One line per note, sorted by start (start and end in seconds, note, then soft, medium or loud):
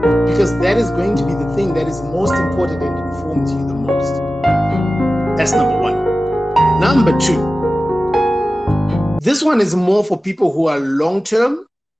0.03 2.21 A#1 soft
0.03 3.88 A#4 medium
0.60 1.47 F4 soft
1.14 2.03 C#3 soft
1.70 2.59 F4 soft
2.24 3.13 F2 soft
2.24 3.87 C#5 soft
2.24 4.41 C6 soft
2.30 4.43 F6 soft
2.30 4.44 A#6 soft
2.81 3.67 F4 soft
3.36 4.23 C#3 soft
3.88 4.44 F4 soft
3.88 4.44 C#5 medium
4.44 6.54 G#1 soft
4.44 5.53 F5 medium
4.72 5.16 F#3 soft
4.99 5.43 C4 soft
5.27 5.69 G#4 soft
5.53 5.95 A#4 soft
5.53 6.57 F#5 medium
5.79 6.21 F#4 soft
6.06 6.47 A#4 soft
6.32 6.73 G#4 soft
6.56 6.99 D#2 soft
6.56 8.13 A#5 medium
6.83 7.25 F#3 soft
7.11 7.52 C4 soft
7.35 7.77 G#4 soft
7.63 8.04 A#4 soft
7.89 8.30 F#4 soft
8.14 8.55 A#4 soft
8.14 9.19 G#5 medium
8.41 8.66 G#4 soft
8.67 9.19 G#1 soft
8.92 9.19 F3 soft